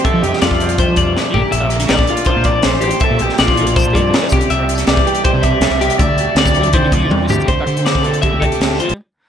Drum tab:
HH |x-x-x-xxx-x-----|x-xxx-xxx-x-x-xx|x-x-x-xxx-x-x-xx|x-xxx-xxx-x-x-xx|
SD |---oo-------o---|---oo-------o---|---oo-------o---|---oo-------o---|
T1 |----------------|----------------|----------------|----------------|
FT |--------------o-|----------------|----------------|----------------|
BD |o----o--o-o-----|-----o--o-o-----|o----o--o-o---o-|-----o--o-o-----|

HH |x-x-x-xxx-x-----|x-xxx-xxx-xxx-xx|
SD |----o-----------|----o-------o---|
T1 |------------o---|----------------|
FT |--------------o-|----------------|
BD |o----o--o-o-----|o----o--o-o-----|